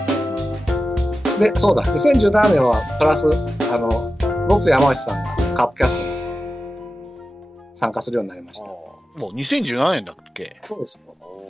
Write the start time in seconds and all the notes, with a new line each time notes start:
Already playing: G2 C4 G4 E5
0.08 E4 G4 C5 E5, snare, clap, closed hi-hat, tambourine, high conga
0.37 G1, closed hi-hat, tambourine, muted conga, high conga, low conga
0.53 snare
0.67 F1 F4 A4 C5 F5, kick, closed hi-hat, tambourine, muted conga, low conga
0.81 high conga
0.96 C2, kick, closed hi-hat, tambourine, muted conga, high conga
1.12 snare
1.25 F4 G#4 C5 F5, snare, clap, closed hi-hat, tambourine, muted conga
1.34 A4
1.41 muted fingered electric bass stroke, high conga
1.55 A1, kick, closed hi-hat, tambourine, low conga
1.84 F4 A4 C5 F5, kick, closed hi-hat, tambourine, muted conga
2.14 G1, kick, closed hi-hat, tambourine, high conga
2.29 F1
2.43 A1 D6, snare, clap, closed hi-hat, tambourine, high conga
2.59 A5 C6
2.72 F1 F5 A5, kick, open hi-hat, tambourine, high conga, low conga
2.87 G1 D5 F5, snare
3.02 F1 F4 A4 D5 F5, closed hi-hat, tambourine, muted conga, low conga
3.17 high conga
3.31 A1, kick, closed hi-hat, tambourine, high conga
3.46 snare
3.60 F4 A4 D5 F5, snare, clap, closed hi-hat, tambourine
3.76 muted fingered electric bass stroke, high conga
3.90 E1, kick, closed hi-hat, tambourine, muted conga, low conga
4.20 F1 F4 A4 C5 E5, kick, closed hi-hat, muted conga
4.30 F5
4.36 G1
4.50 A1, kick, closed hi-hat, tambourine, high conga
4.65 G1
4.79 F1, snare, clap, closed hi-hat, tambourine, muted conga, high conga
4.95 E5 G5
5.08 A1 F5 A5, closed hi-hat, tambourine, high conga, low conga
5.24 G1 A5 C6, snare
5.37 F1 F2 F4 A4 C5, kick, snare, tambourine, high conga
5.42 F5
5.81 F1 F2 F4 A4 C5, kick, crash, tambourine, high conga
5.85 F5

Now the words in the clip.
うん で、そうだ、2017年はプラス、あの、僕と山内さんがカップキャストに参加するようになりました。おもう2017年だっけ？そうですよ。